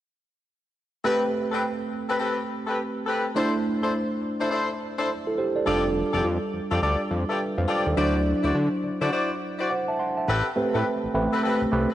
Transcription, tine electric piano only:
1.04 3.31 A3 medium
1.04 3.32 C4 medium
1.04 3.32 G4 medium
1.04 3.32 B4 medium
3.35 5.33 A3 medium
3.35 5.34 D4 medium
3.35 5.06 E4 medium
3.35 5.06 C5 medium
5.27 5.37 E4 medium
5.27 5.37 A4 medium
5.38 5.55 G4 medium
5.38 5.55 C5 medium
5.56 5.67 A4 soft
5.56 5.83 D5 medium
5.65 7.93 G3 medium
5.65 7.93 D4 medium
5.65 7.93 F4 medium
5.65 7.08 A4 medium
7.29 7.56 B4 medium
7.29 7.56 E5 medium
7.58 7.68 C5 medium
7.58 7.68 F5 medium
7.69 7.85 D5 medium
7.69 7.85 G5 medium
7.87 8.14 A4 medium
7.87 8.14 D5 medium
7.96 9.95 F#3 medium
7.96 9.95 D4 medium
7.96 9.95 E4 medium
7.96 9.67 C5 medium
9.70 9.88 C5 soft
9.70 9.87 F#5 medium
9.88 9.99 E5 medium
9.88 9.99 A5 medium
9.99 10.16 F#5 medium
9.99 10.16 C6 medium
10.17 10.45 E5 soft
10.17 10.44 A5 medium
10.56 11.05 A3 medium
10.56 11.05 C4 medium
10.56 11.05 G4 medium
10.56 11.05 B4 medium
11.14 11.63 A3 medium
11.14 11.63 C4 medium
11.14 11.63 G4 medium
11.14 11.63 B4 loud
11.72 11.94 A3 medium
11.72 11.94 C4 medium
11.72 11.94 G4 medium
11.72 11.94 B4 loud

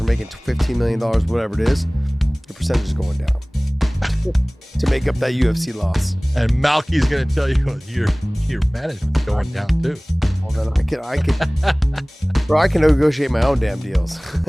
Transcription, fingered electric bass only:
0.08 0.18 B1 medium
0.48 0.58 D2 medium
0.74 0.85 B1 medium
0.87 1.09 B2 medium
1.14 1.35 E2 medium
1.54 1.65 D2 medium
1.68 1.89 E2 medium
1.94 2.16 C#2 medium
2.21 2.32 D2 medium
2.61 2.72 E2 medium
2.87 2.98 D2 medium
3.01 3.22 C#2 medium
3.55 3.76 C#2 medium
3.95 4.05 F#1 medium
4.08 4.19 G#1 loud
4.22 4.32 A1 medium
4.35 4.46 B1 medium
4.75 4.86 D2 medium
5.02 5.13 B1 medium
5.16 5.37 B2 medium
5.42 5.63 E3 loud
5.82 5.93 E2 medium
5.96 6.17 F#2 medium
6.23 6.44 C#2 medium
6.49 6.60 D2 medium
6.89 6.99 E2 medium
7.16 7.26 D2 medium
7.29 7.50 C#2 medium
7.55 7.77 C#3 medium
7.96 8.06 F#2 medium
8.22 8.33 G#2 medium
8.36 8.46 G#1 medium
8.49 8.59 A1 medium
8.62 8.73 B1 medium
9.02 9.13 D2 medium
9.29 9.40 B1 medium
9.42 9.64 B2 medium
9.69 9.90 E3 loud
10.09 10.20 E2 medium
10.23 10.44 F#2 medium
10.49 10.70 C#2 medium
10.76 10.86 D2 medium
11.16 11.26 E2 medium
11.42 11.53 D2 medium
11.56 11.77 C#2 medium
11.82 12.03 C#3 loud
12.22 12.33 F#2 medium
12.49 12.59 G#2 medium
12.62 12.73 G#1 medium
12.75 12.86 A1 medium
12.89 12.99 B1 medium
13.29 13.39 D2 medium
13.55 13.65 B1 loud
13.68 13.95 B2 medium
13.95 14.16 E3 medium
14.35 14.44 E2 loud

